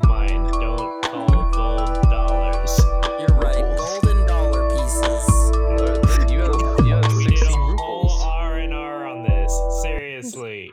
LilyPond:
<<
  \new Staff \with { instrumentName = "Synth bell" } { \time 4/4 \key e \dorian \tempo 4 = 120 d'''4 cis'''8 b''4 cis'''8 d'''8 e'''8 | d'''4 cis'''8 d'''8 d'''4. cis'''8 | d'''4 cis'''8 b''4 cis'''8 d'''8 e'''8 | d'''4 cis'''8 d'''8 cis'''4 b''8 a''8 |
d'''4 cis'''8 b''4 cis'''8 d'''8 e'''8 | }
  \new Staff \with { instrumentName = "Flute section" } { \time 4/4 \key e \dorian <e' b' d'' g''>1~ | <e' b' d'' g''>1 | <e' a'>1~ | <e' a'>1 |
<e' b' d'' g''>1 | }
  \new Staff \with { instrumentName = "808-style bass" } { \clef bass \time 4/4 \key e \dorian e,,4. r4 e,,4. | e,,4. e,,8 r8 e,,4 r8 | a,,2~ a,,8 a,,4. | a,,4. a,4 a,,4 r8 |
e,,4. r4 e,,4. | }
  \new DrumStaff \with { instrumentName = "Drums" } \drummode { \time 4/4 <hh bd>8 hh8 hh8 hh8 <hc hh>8 <hh bd>8 \tuplet 3/2 { hh16 r16 r16 hh16 hh16 hh16 } | <hh bd>8 hh8 hh8 <hh bd ss>8 <hc hh>8 <hh bd>16 ss16 \tuplet 3/2 { hh16 r16 r16 hh16 hh16 hh16 } | <hh bd>8 hh8 hh8 hh8 <hc hh>8 <hh bd>8 \tuplet 3/2 { hh16 r16 r16 hh16 hh16 hh16 } | <hh bd>8 hh8 hh8 <hho bd ss>8 <hc hh>8 <hh bd>16 ss16 hh8 hh8 |
r4 r4 r4 r4 | }
>>